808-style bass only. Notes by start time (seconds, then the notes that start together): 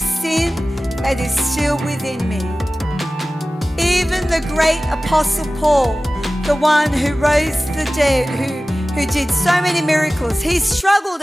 0.37 E2
0.57 C2
0.78 C2
0.98 C2
1.59 C3
2.19 D2
2.60 D2
2.80 D3
3.61 D2
3.82 E1
4.02 E1
4.22 E1
4.83 E1
5.84 E1
6.05 E1
6.86 E2
7.06 C2
7.26 C2
7.47 C2
8.07 C3
8.68 D2
9.09 D2
9.29 D3
10.10 D2
10.30 E1
10.51 E1
10.71 E1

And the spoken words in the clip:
sin that is still within me. Even the great Apostle Paul, the one who rose the dead, who, who did so many miracles, he struggled